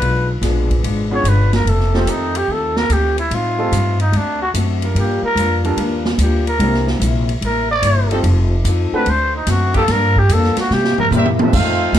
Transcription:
Already playing: B4
0.00 B1 B2 F3 G#3 D4, ride
0.41 A#1 B2 F3 G#3 B3 D4 G#4, snare, hi-hat pedal, ride
0.70 kick, ride
0.82 G#1 B2 F3 G#3 D4, ride
1.11 B3 C#4 D4 F4 G#4 C#5
1.24 G1 B2 F3 G#3 D4, hi-hat pedal, ride
1.28 B4
1.53 A#4, snare, ride
1.65 F1 F2 D#3 A3 C4 A4, ride
1.80 snare
1.93 F3 A3 C4 D#4 F4 G4 A4, snare
2.06 F2 D#3 A3 C4 D#4, hi-hat pedal, ride
2.35 G4, ride
2.48 D#2 F2 D#3 A3 A4
2.53 C4
2.76 A#4, snare
2.89 D2 F2 D#3 A3 C4 G4, hi-hat pedal, ride
3.18 E4, ride
3.31 A2 G3 C4 D#4 F4, ride
3.58 A3 C4 D#4 G4 A4
3.72 G2 A2 G3 C4 D#4, hi-hat pedal, ride
4.00 D#4, ride
4.12 D2 D3 A3 C4, ride
4.17 D4 F#4
4.42 F#4
4.54 F#2 D3 A3 C4 F#4, hi-hat pedal, ride
4.82 G3 D4 F4 A#4, ride
4.95 G2 F3 A#3 D4, ride
4.99 G4
5.22 A#4, muted upright bass stroke
5.35 F2 G2 F3 A#3 D4, hi-hat pedal, ride
5.63 G3 A#3 D4 F4 A4 A#4, ride
5.77 D#2 G2 F3 A#3 D4, ride
6.05 snare
6.18 D2 G2 F3 A#3 D4, hi-hat pedal, ride
6.22 G4
6.47 A#4, ride
6.57 C2 C3 G3 A#3 C4 D4 E4 A#4, ride
6.74 snare
6.88 snare
7.00 A#1 C3 G3 A#3 E4, hi-hat pedal, ride
7.29 ride
7.41 A1 C3 G3 A#3 E4, ride
7.45 A#4
7.71 D5
7.82 G1 C3 G3 A#3 E4, hi-hat pedal, ride
8.10 F3 G3 C4 D#4 F4 A4, ride
8.23 F1 F3 C4 D#4, ride
8.28 A4
8.64 F2 F3 C4 D#4 A4, hi-hat pedal, ride
8.92 A3 C4 D4 F#4 A4 B4, muted upright bass stroke
9.06 D2 D3 A3 C4 F#4 C5, ride
9.36 D#4
9.47 F#2 D3 A3 C4 F#4, snare, hi-hat pedal, ride
9.73 F3 A#3 D4 G4 A4, kick, ride
9.88 G2 F3 A#3 A#4, snare, ride
9.93 D4
10.16 G4, kick
10.29 F2 G2 F3 A4, hi-hat pedal, ride
10.33 A#3 D4
10.44 snare
10.57 F#4, muted upright bass stroke, snare, ride
10.70 C3 G3 A#3 G4, snare
10.75 E4
10.84 snare
10.98 A#4, muted upright bass stroke, floor tom
11.11 A#2 C3 E3 G3 A#3 C4 G4, hi-hat pedal, high tom
11.15 A#3 C4 E4 G4 A#4 E5
11.26 high tom
11.39 G3 A3 C4 D#4 F4 A4 C5, high tom
11.43 F5
11.53 F2 D#3 A3, kick, crash
11.57 C4
11.92 D#2, snare, hi-hat pedal, ride

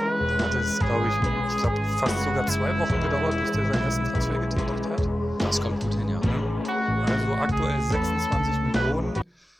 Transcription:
Already playing: E3 G#3 C#4 G#4 B4
0.00 B4
0.20 E1
0.39 snare, closed hi-hat
0.80 G#1 C#4 G#4 B4, kick, closed hi-hat
1.22 B1 G#3 C#4 G#4 B4, kick, closed hi-hat
1.64 G#1 G#4, kick, closed hi-hat
2.05 F#1 G#3 C#4 F#4 G#4 B4, snare, closed hi-hat
2.47 F#1 E4, closed hi-hat
2.89 E1 E3 G#3 C#4 G#4 B4, kick, closed hi-hat
3.32 closed hi-hat
3.54 G#1
3.73 B1, snare, closed hi-hat
4.15 B1 C#4 G#4 B4, kick, closed hi-hat
4.56 G#3 C#4 G#4 B4, kick, closed hi-hat
4.98 E1, kick, closed hi-hat
5.40 F#1 G#3 C#4 G#4 B4, snare, closed hi-hat
5.81 G#1, closed hi-hat
6.22 A1 A3 C#4 G#4, kick, closed hi-hat
6.27 B4
6.65 F#4, closed hi-hat
6.88 A1
7.07 snare, closed hi-hat
7.49 C#2 G#4, kick, closed hi-hat
7.90 E2 A3 C#4 A4 B4, kick, closed hi-hat
8.32 C#2, kick, closed hi-hat
8.73 B1 A3 C#4 G#4 B4, snare, closed hi-hat
9.15 G#1 D#4 F#4 B4, closed hi-hat

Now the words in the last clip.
Da hat es, glaube ich, ich glaube, fast sogar zwei Wochen gedauert, bis der seinen ersten Transfer getätigt hat. Das kommt gut hin, ja. Ne? Also aktuell 26 Millionen.